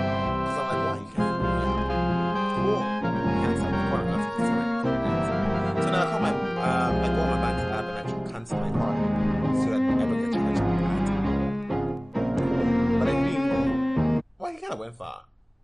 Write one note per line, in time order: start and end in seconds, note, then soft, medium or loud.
0.00 0.20 G1 medium
0.00 0.21 G1 medium
0.00 0.21 G2 medium
0.00 0.20 C3 medium
0.00 0.21 E3 medium
0.00 0.22 G3 soft
0.00 0.90 G3 medium
0.00 0.20 C4 medium
0.00 0.20 E4 medium
0.00 0.22 E4 medium
0.00 0.21 G4 medium
0.00 0.91 C5 medium
0.00 0.91 E5 medium
0.00 0.91 G5 medium
0.24 0.44 C2 soft
0.24 0.44 C3 soft
0.24 0.44 E3 soft
0.24 0.44 G3 soft
0.24 0.44 C4 soft
0.24 0.44 E4 soft
0.24 0.44 G4 soft
0.71 0.90 G1 soft
0.71 0.91 G2 soft
0.71 0.90 C3 soft
0.71 0.91 E3 soft
0.71 0.91 G3 soft
0.71 0.90 C4 soft
0.71 0.90 E4 soft
0.71 0.91 E4 soft
0.71 0.91 G4 soft
1.17 1.37 F2 soft
1.17 1.37 C3 soft
1.17 1.37 F3 soft
1.17 1.28 G#3 medium
1.17 1.37 G#3 soft
1.17 1.36 C4 soft
1.17 1.37 F4 soft
1.17 1.37 G#4 soft
1.17 1.87 C5 soft
1.17 1.42 F5 medium
1.17 1.30 G#5 medium
1.40 2.06 C2 medium
1.40 2.06 C3 medium
1.40 2.06 F3 soft
1.40 1.62 F3 medium
1.40 2.07 G#3 soft
1.40 2.06 C4 medium
1.40 2.06 F4 medium
1.40 2.07 F4 medium
1.40 2.06 G#4 medium
1.40 1.63 F5 medium
1.64 1.74 G3 medium
1.64 1.75 G5 medium
1.76 1.81 G#3 medium
1.76 1.82 G#5 medium
1.88 2.30 F3 medium
1.88 2.75 G#4 medium
1.88 2.33 C5 medium
1.88 2.31 F5 medium
2.09 2.29 F2 soft
2.09 2.28 C3 soft
2.09 2.29 F3 soft
2.09 2.29 G#3 soft
2.09 2.29 C4 soft
2.09 2.29 F4 soft
2.09 2.29 G#4 soft
2.33 2.75 G3 medium
2.33 2.98 C5 soft
2.33 2.81 G5 medium
2.55 2.74 C2 soft
2.55 2.75 C2 soft
2.55 2.75 C3 soft
2.55 2.75 F3 soft
2.55 2.75 G#3 soft
2.55 2.74 C4 soft
2.55 2.75 F4 soft
2.55 2.75 G#4 soft
2.79 3.00 G#3 medium
2.79 3.01 G#5 medium
3.01 3.20 A#1 soft
3.01 3.21 A#1 soft
3.01 3.21 A#2 soft
3.01 3.21 C#3 soft
3.01 3.07 F3 medium
3.01 3.21 F3 soft
3.01 3.21 A#3 soft
3.01 3.20 C#4 soft
3.01 3.20 F4 soft
3.01 3.21 F4 soft
3.01 3.20 A#4 soft
3.01 3.70 A#4 medium
3.01 3.71 C#5 medium
3.01 3.08 F5 medium
3.13 3.18 G3 medium
3.13 3.20 G5 medium
3.23 3.89 F1 medium
3.23 3.89 F2 medium
3.23 3.88 C#3 medium
3.23 3.89 F3 soft
3.23 3.46 G#3 medium
3.23 3.90 A#3 soft
3.23 3.89 C#4 medium
3.23 3.89 F4 medium
3.23 3.90 F4 medium
3.23 3.89 A#4 medium
3.27 3.47 G#5 medium
3.47 3.52 A#3 medium
3.47 3.54 A#5 medium
3.59 3.69 G#3 medium
3.59 3.71 G#5 medium
3.70 4.01 G3 medium
3.70 4.57 A#4 medium
3.70 4.40 C#5 medium
3.70 4.03 G5 medium
3.92 4.11 A#1 soft
3.92 4.12 A#1 soft
3.92 4.12 A#2 soft
3.92 4.11 C#3 soft
3.92 4.12 F3 soft
3.92 4.12 A#3 soft
3.92 4.11 C#4 soft
3.92 4.12 F4 soft
3.92 4.12 A#4 soft
4.04 4.09 F3 medium
4.04 4.11 F5 medium
4.15 4.25 G#3 medium
4.15 4.27 G#5 medium
4.37 4.57 F1 soft
4.37 4.57 F2 soft
4.37 4.57 C#3 soft
4.37 4.57 F3 soft
4.37 4.69 A#3 medium
4.37 4.57 A#3 soft
4.37 4.57 C#4 soft
4.37 4.57 F4 soft
4.37 4.57 A#4 soft
4.41 4.82 C#5 medium
4.41 4.81 F5 medium
4.41 4.71 A#5 medium
4.83 5.02 C2 soft
4.83 5.02 C3 soft
4.83 4.93 C3 medium
4.83 5.02 G3 soft
4.83 5.02 A#3 soft
4.83 5.02 C4 soft
4.83 5.02 E4 soft
4.83 5.71 E4 medium
4.83 5.71 G4 soft
4.83 5.02 A#4 medium
4.83 4.95 C5 medium
5.03 5.70 G1 medium
5.03 5.71 G1 medium
5.03 5.70 G2 medium
5.03 5.69 C3 medium
5.03 5.27 E3 medium
5.03 5.70 G3 medium
5.03 5.71 A#3 soft
5.03 5.70 C4 medium
5.03 5.70 E4 medium
5.03 5.70 A#4 medium
5.07 5.71 E4 medium
5.07 5.30 E5 medium
5.28 5.38 F3 medium
5.28 5.41 F5 medium
5.39 5.41 G3 medium
5.39 5.44 G#3 medium
5.39 5.44 G5 medium
5.45 5.50 G3 medium
5.45 5.47 G#5 soft
5.49 5.55 F3 medium
5.49 5.53 G5 medium
5.54 5.58 F5 medium
5.62 5.67 F3 medium
5.62 5.70 F5 medium
5.73 5.93 C2 soft
5.73 5.93 C3 soft
5.73 6.16 E3 medium
5.73 5.93 G3 soft
5.73 5.93 A#3 soft
5.73 5.93 C4 soft
5.73 5.93 E4 soft
5.73 6.62 G4 medium
5.73 5.93 A#4 soft
5.73 6.63 A#4 medium
5.73 6.17 E5 medium
6.19 6.39 G1 soft
6.19 6.39 G2 soft
6.19 6.39 C3 soft
6.19 6.39 G3 soft
6.19 6.29 G#3 medium
6.19 6.39 A#3 soft
6.19 6.38 C4 soft
6.19 6.38 E4 soft
6.19 6.39 E4 soft
6.19 6.39 A#4 soft
6.19 6.31 G#5 medium
6.41 6.52 G3 medium
6.41 6.55 G5 medium
6.53 8.00 F3 medium
6.53 8.01 G#4 medium
6.53 8.01 C5 medium
6.53 8.01 F5 medium
6.65 6.85 F2 soft
6.65 6.84 C3 soft
6.65 6.85 F3 soft
6.65 6.85 G#3 soft
6.65 6.84 C4 soft
6.65 6.85 F4 soft
6.65 6.85 G#4 soft
6.88 7.54 C2 medium
6.88 7.54 C3 medium
6.88 7.54 F3 soft
6.88 7.54 G#3 medium
6.88 7.53 C4 medium
6.88 7.53 F4 medium
6.88 7.55 F4 medium
6.88 7.54 G#4 medium
7.56 7.77 F2 soft
7.56 7.77 C3 soft
7.56 7.77 F3 soft
7.56 7.77 G#3 soft
7.56 7.76 C4 soft
7.56 7.77 F4 soft
7.56 7.77 G#4 soft
8.04 8.24 C2 soft
8.04 8.24 C3 soft
8.04 8.24 F3 soft
8.04 8.24 G#3 soft
8.04 8.24 C4 soft
8.04 8.24 F4 soft
8.04 8.24 G#4 soft
8.50 8.70 G#1 soft
8.50 8.70 G#2 soft
8.50 8.70 C3 soft
8.50 8.70 D#3 soft
8.50 8.70 G#3 soft
8.50 8.70 C4 soft
8.50 8.70 D#4 soft
8.50 8.70 G#4 soft
8.73 9.40 D#1 medium
8.73 9.40 D#2 medium
8.73 9.39 C3 medium
8.73 9.40 D#3 medium
8.73 9.40 G#3 soft
8.73 9.39 C4 medium
8.73 9.39 D#4 medium
8.73 9.41 D#4 medium
8.73 9.39 G#4 medium
8.97 9.43 G#3 medium
9.41 9.62 G#1 soft
9.41 9.62 G#2 soft
9.41 9.62 C3 soft
9.41 9.62 D#3 soft
9.41 9.63 G#3 soft
9.41 9.72 C4 medium
9.41 9.62 C4 soft
9.41 9.62 D#4 soft
9.41 9.62 G#4 soft
9.72 10.04 C4 medium
9.88 10.08 D#1 soft
9.88 10.08 D#2 medium
9.88 10.08 D#2 soft
9.88 10.08 C3 soft
9.88 10.08 D#3 soft
9.88 10.08 G#3 soft
9.88 10.07 C4 soft
9.88 10.07 D#4 soft
9.88 10.08 D#4 soft
9.88 10.07 G#4 medium
10.02 10.34 A#3 medium
10.33 10.53 C#2 medium
10.33 10.53 C#2 soft
10.33 10.52 C#3 soft
10.33 10.53 F3 soft
10.33 10.63 G#3 medium
10.33 10.53 G#3 soft
10.33 10.52 C#4 soft
10.33 10.52 F4 soft
10.33 10.53 F4 soft
10.33 10.53 G#4 medium
10.54 11.21 G#1 medium
10.54 11.21 G#2 medium
10.54 11.20 C#3 medium
10.54 11.21 F3 medium
10.54 11.21 G#3 medium
10.54 11.21 C#4 medium
10.54 11.21 F4 medium
10.54 11.22 F4 medium
10.54 11.21 G#4 medium
10.64 10.95 F3 medium
10.93 11.25 G3 medium
11.24 11.43 C#2 soft
11.24 11.43 C#2 medium
11.24 11.43 C#3 medium
11.24 11.43 F3 soft
11.24 11.69 G#3 medium
11.24 11.43 G#3 soft
11.24 11.43 C#4 soft
11.24 11.43 F4 soft
11.24 11.44 G#4 medium
11.69 11.89 G#1 medium
11.69 11.89 G#2 medium
11.69 11.88 C#3 soft
11.69 11.89 F3 soft
11.69 11.89 G#3 soft
11.69 11.88 C#4 medium
11.69 11.88 F4 soft
11.69 11.89 F4 soft
11.69 11.88 G#4 medium
12.15 12.34 A#1 medium
12.15 12.34 A#2 soft
12.15 12.34 C#3 soft
12.15 12.34 A#3 soft
12.15 12.34 C4 medium
12.15 12.34 C4 soft
12.15 12.34 C#4 soft
12.15 12.34 F4 soft
12.15 12.34 A#4 medium
12.35 13.02 F1 medium
12.35 13.02 F2 medium
12.35 13.01 C#3 medium
12.35 13.01 A#3 medium
12.35 13.02 C4 medium
12.35 13.03 F4 medium
12.35 13.02 A#4 medium
12.60 13.07 A#3 medium
13.04 13.24 A#1 soft
13.04 13.24 A#2 soft
13.04 13.24 C#3 soft
13.04 13.24 A#3 soft
13.04 13.24 C4 soft
13.04 13.24 C#4 soft
13.04 13.35 C#4 loud
13.04 13.24 F4 medium
13.04 13.24 A#4 medium
13.35 13.67 C#4 medium
13.50 13.70 F1 medium
13.50 13.70 F1 soft
13.50 13.70 F2 soft
13.50 13.70 C#3 soft
13.50 13.70 A#3 soft
13.50 13.70 C4 soft
13.50 13.70 C#4 soft
13.50 13.70 F4 soft
13.50 13.70 A#4 medium
13.66 13.98 C4 medium
13.96 14.15 D#2 medium
13.96 14.15 C3 soft
13.96 14.15 D#3 medium
13.96 14.15 G#3 soft
13.96 14.22 A#3 medium
13.96 14.15 C4 medium
13.96 14.15 D#4 soft
13.96 14.16 D#4 soft
13.96 14.16 G#4 medium
14.17 14.22 C3 medium
14.17 14.22 D#3 medium
14.17 14.22 C4 medium
14.17 14.22 D#4 medium
14.17 14.22 G#4 medium